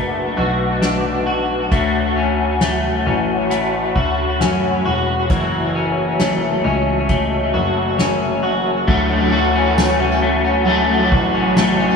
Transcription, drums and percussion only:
0.82 snare, closed hi-hat
1.71 kick, closed hi-hat
2.61 snare, closed hi-hat
3.51 closed hi-hat
3.96 kick
4.40 snare, closed hi-hat
5.30 kick, closed hi-hat
6.19 snare, closed hi-hat
7.09 kick, closed hi-hat
7.99 snare, closed hi-hat
8.88 kick, crash
9.78 snare, tambourine
10.67 ride
11.12 kick
11.57 snare, tambourine

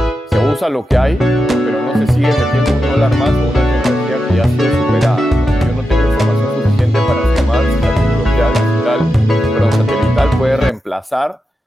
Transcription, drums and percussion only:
0.32 cajon bass, cajon slap
0.91 cajon bass
1.07 cajon slap
1.20 cajon slap
1.37 cajon slap
1.50 cajon slap, clap
1.65 cajon slap
1.95 cajon slap
2.09 cajon bass
2.25 cajon slap
2.38 cajon bass
2.54 cajon slap
2.67 cajon slap, clap
2.83 cajon slap
3.12 cajon bass
3.26 cajon bass
3.42 cajon slap
3.55 cajon slap
3.72 cajon slap
3.85 cajon slap, clap
4.00 cajon slap
4.30 cajon slap
4.44 cajon bass
4.73 cajon bass
4.89 cajon slap
5.02 cajon slap, clap
5.32 cajon bass
5.48 cajon bass
5.61 cajon bass
5.77 cajon slap
5.90 cajon slap
6.06 cajon slap
6.20 cajon slap, clap
6.35 cajon slap
6.65 cajon slap
6.79 cajon bass
7.08 cajon bass
7.24 cajon slap
7.37 cajon slap, clap
7.53 cajon slap
7.83 cajon bass
7.96 cajon bass
8.12 cajon slap
8.25 cajon slap
8.42 cajon slap
8.56 cajon slap, clap
8.70 cajon slap
9.01 cajon slap
9.14 cajon bass
9.31 cajon slap
9.44 cajon bass
9.59 cajon slap
9.72 cajon slap, clap
9.89 cajon slap
10.03 cajon bass
10.18 cajon bass
10.32 cajon bass
10.48 cajon slap
10.61 cajon slap

